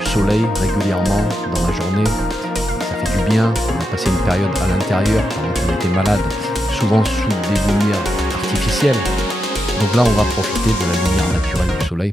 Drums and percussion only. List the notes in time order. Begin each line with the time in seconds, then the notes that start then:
0.06 open hi-hat
0.30 kick, snare
0.55 open hi-hat
0.81 kick, snare
1.06 open hi-hat
1.31 kick, snare
1.55 open hi-hat
1.81 kick, snare
2.06 open hi-hat
2.31 kick, snare
2.56 open hi-hat
2.81 kick, snare
3.06 open hi-hat
3.31 kick, snare
3.56 snare, open hi-hat
3.81 kick, snare
4.06 snare, open hi-hat
4.31 kick, snare
4.56 snare, open hi-hat
4.80 kick, snare
5.06 snare, open hi-hat
5.30 kick, snare
5.56 snare, open hi-hat
5.80 kick, snare
6.06 snare, open hi-hat
6.30 kick, snare
6.56 snare, open hi-hat
6.80 kick, snare
7.06 snare, open hi-hat
7.30 kick, snare
7.44 snare
7.56 snare, open hi-hat
7.69 snare
7.80 kick, snare
7.94 snare
8.06 snare, open hi-hat
8.19 snare
8.31 kick, snare
8.43 snare
8.55 snare, open hi-hat
8.68 snare
8.80 kick, snare
8.93 snare
9.06 snare, open hi-hat
9.18 snare
9.30 kick, snare
9.43 snare
9.56 kick, snare, open hi-hat
9.68 snare
9.80 kick, snare
9.94 snare
10.05 snare, open hi-hat
10.19 snare
10.31 kick, snare
10.44 snare
10.56 snare, open hi-hat
10.69 snare
10.81 kick, snare
10.94 snare
11.06 snare, open hi-hat
11.19 snare
11.31 kick
11.56 kick, open hi-hat
11.81 kick, snare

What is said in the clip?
soleil régulièrement dans la journée. Euh, ça fait du bien. On a passé une période à l'intérieur pendant qu'on était malade, souvent sous des lumières artificielles. Donc là, on va profiter de la lumière naturelle du soleil